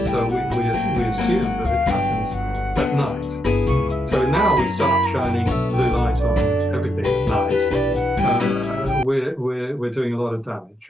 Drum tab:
HH |xxxxxxxx|xxxxxxxx|xxxxxxxx|xxxxxxxx|
SD |--r--r--|r---r--r|--r--r--|r---r--r|
BD |o--oo--o|o--oo--o|o--oo--o|o--oo--o|

HH |xxxxxxxx|
SD |--r--r--|
BD |o--oo--o|